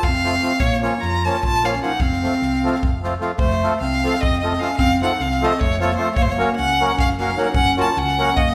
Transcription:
0.03 fingered electric bass F1, violin F5, kick
0.08 clarinet C4
0.14 snare
0.24 accordion F3 A3 C4 F4, snare
0.34 snare
0.42 accordion F3 A3 C4 F4, snare
0.59 fingered electric bass A#1, clarinet A#3, violin C#5, kick
0.72 snare
0.82 accordion F3 A#3 C#4 F4, violin C#5, snare
0.86 clarinet A#3
1.00 fingered electric bass F2, clarinet F4, violin A#5, snare
1.13 snare
1.24 accordion F3 A#3 C#4 F4, clarinet F4, violin A5, snare
1.34 snare
1.43 fingered electric bass A#1, clarinet F4, violin A5, kick
1.54 snare
1.63 accordion F3 A#3 C#4 F4, clarinet C#4, violin F5, snare
1.73 snare
1.81 accordion F3 A#3 C#4 F4, violin F#5, snare
1.85 clarinet D#4
1.99 fingered electric bass F1, clarinet C4, violin F5, kick
2.12 snare
2.23 accordion F3 A3 C4 F4, snare
2.32 snare
2.42 fingered electric bass C2, snare
2.54 snare
2.63 accordion F3 A3 C4 F4, snare
2.75 snare
2.83 fingered electric bass F1, kick
3.03 accordion F3 A3 C4 F4, snare
3.20 accordion F3 A3 C4 F4, snare
3.37 fingered electric bass F1, clarinet A3, violin C5, kick
3.50 snare
3.63 accordion F3 A3 C4 F4 A4, snare
3.80 fingered electric bass C2, clarinet C4, violin F5, snare
3.93 snare
4.03 accordion F3 A3 C4 F4 A4, snare
4.14 snare
4.21 fingered electric bass F1, clarinet C4, violin D#5, kick
4.33 snare
4.40 accordion F3 A3 C4, violin D#5
4.44 clarinet C4, accordion F4 A4
4.53 snare
4.59 accordion F3 A3 C4 F4 A4, clarinet C#4, violin F5, snare
4.77 fingered electric bass F1, clarinet C4, violin F5, kick
4.91 snare
5.01 accordion F3 A3 C4 F4 A4, clarinet D#4, violin F#5, snare
5.20 fingered electric bass C2, clarinet C4, violin F5, snare
5.31 snare
5.41 accordion F3 A3 C4 F4 A4, violin D#5, snare
5.45 clarinet C4
5.51 snare
5.59 fingered electric bass F1, clarinet A3, violin C#5, kick
5.71 snare
5.80 accordion F3 A3 C4 F4 A4, clarinet A#3, violin C#5, snare
5.91 snare
5.95 accordion F3 A3 C4 F4 A4, violin C5
6.00 clarinet A3
6.15 fingered electric bass F#1, clarinet A#3, violin C#5, kick
6.22 clarinet A3, violin C5
6.28 clarinet A#3, violin C#5, snare
6.37 accordion F#3 A#3 C#4 F#4 A#4, snare
6.56 fingered electric bass C#2, clarinet C#4, violin F#5, snare
6.68 snare
6.80 accordion F#3 A#3 C#4 F#4 A#4
6.89 snare
6.97 fingered electric bass F#1, clarinet C#4, violin F5, kick
7.09 snare
7.19 accordion F#3 A#3 C#4 F#4 A#4, clarinet C#4, violin F5, snare
7.29 snare
7.36 accordion F#3 A#3 C#4 F#4 A#4, clarinet D#4, violin F#5, snare
7.54 fingered electric bass F#1, clarinet C#4, violin F#5, kick
7.66 snare
7.77 accordion F#3 A#3 C#4 F#4 A#4, clarinet F4, snare
7.81 violin A5
7.96 fingered electric bass C#2, clarinet C#4, violin F#5, snare
8.07 snare
8.18 accordion F#3 A#3 C#4 F#4 A#4, snare
8.27 snare
8.36 fingered electric bass F#1, clarinet A#3, violin D#5, kick
8.46 snare

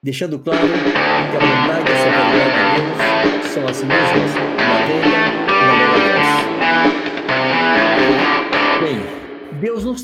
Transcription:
0.52 snare
0.63 snare
0.74 snare
0.85 snare
0.95 picked electric bass D1, distorted electric guitar D2, kick, open hi-hat
1.18 picked electric bass D1, distorted electric guitar D2, open hi-hat
1.41 picked electric bass D2, distorted electric guitar D3, snare, open hi-hat
1.64 picked electric bass D1, distorted electric guitar D2, kick, open hi-hat
1.86 picked electric bass C2, distorted electric guitar C3, kick, open hi-hat
2.09 picked electric bass G1, distorted electric guitar G2, open hi-hat
2.31 picked electric bass C2, distorted electric guitar C3, snare, open hi-hat
2.54 picked electric bass G1, distorted electric guitar G2, open hi-hat
2.76 picked electric bass D1, distorted electric guitar D2, kick, open hi-hat
3.00 picked electric bass A1, distorted electric guitar A2, open hi-hat
3.23 snare, open hi-hat
3.45 kick, open hi-hat
3.68 kick, open hi-hat
3.90 picked electric bass F1, distorted electric guitar F2, open hi-hat
4.13 picked electric bass D1, distorted electric guitar D2, snare, open hi-hat
4.35 picked electric bass D1, distorted electric guitar D2, open hi-hat
4.58 picked electric bass A1, distorted electric guitar A2, kick, crash
4.81 picked electric bass A1, distorted electric guitar A2, open hi-hat
4.94 snare
5.03 picked electric bass A2, distorted electric guitar A3, snare, open hi-hat
5.16 snare
5.26 picked electric bass A1, distorted electric guitar A2, kick, open hi-hat
5.48 picked electric bass G2, distorted electric guitar G3, kick, open hi-hat
5.71 picked electric bass D2, distorted electric guitar D3, open hi-hat
5.93 picked electric bass G2, distorted electric guitar G3, snare, open hi-hat
6.16 picked electric bass D2, distorted electric guitar D3, open hi-hat
6.38 picked electric bass A1, distorted electric guitar A2, kick, open hi-hat
6.61 picked electric bass E2, distorted electric guitar E3, open hi-hat
6.74 snare
6.84 snare, open hi-hat
6.96 snare
7.06 kick, open hi-hat
7.17 kick
7.28 picked electric bass C2, distorted electric guitar C3, kick, open hi-hat
7.51 picked electric bass E2, distorted electric guitar E3, open hi-hat
7.74 picked electric bass A1, distorted electric guitar A2, snare
7.97 picked electric bass C2, distorted electric guitar C3, snare
8.08 snare
8.18 picked electric bass D1, distorted electric guitar D2 A2 D3, kick, snare
8.53 picked electric bass D1, distorted electric guitar D2 A2 D3, kick, crash

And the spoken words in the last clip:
deixando claro que a bondade e a severidade de Deus são as mesmas na velha e na nova aliança. Bem, Deus nos